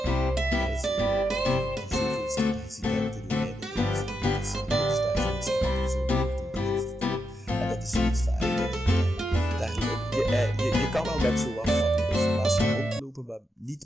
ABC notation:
X:1
M:4/4
L:1/8
Q:"Swing" 1/4=129
K:C
V:1 name="Steel-string acoustic guitar"
c e2 d2 c2 B | c2 z4 z G- | G B2 c d2 B c- | c6 z2 |
z4 (3A B A G F | (3E ^G B d c B c B _B | A2 d B c d e _d |]
V:2 name="Steel-string acoustic guitar"
[C,G,B,EG] z [C,G,B,EG] z [C,G,B,EG] z [C,G,B,EG] z | [D,A,C^FA] z [D,A,CFA] z [D,A,CFA] z [D,A,CFA] z | [D,F,B,DG] z [D,F,B,DG] z [D,F,B,DG] z [D,F,B,DG] z | [C,G,B,EG] z [C,G,B,EG] z [C,G,B,EG] z [C,G,B,EG] z |
[F,A,CFA] z [F,A,CFA] z [F,A,CFA] z [F,A,CFA] z | [E,B,D^G] z [E,B,DG] z [E,B,DG] z [E,B,DG] z | [D,A,C^FA] z [D,A,CFA] z [D,A,CFA] z [D,A,CFA] z |]
V:3 name="Upright bass" clef=bass
C,,4 G,,,4 | D,,4 A,,,4 | G,,,2 G,,,2 A,,,2 B,,,2 | C,,4 G,,,4 |
A,,,2 B,,,2 C,,2 F,, z | E,,2 A,,,2 ^G,,,2 B,,,2 | D,,2 E,,2 ^F,,2 A,,2 |]